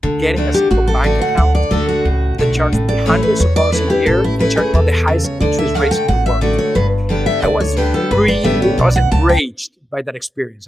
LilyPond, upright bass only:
\new Staff \with { instrumentName = "Upright bass" } { \clef bass \time 4/4 \key d \major \tempo 4 = 178 d,2 a,,2 | d,4 d,4 cis,4 b,,4 | a,,2 e,2 | a,,2 e,2 |
d,2 a,,2 | g,,2 d,2 | g,,4 a,,4 b,,4 cis,4 | }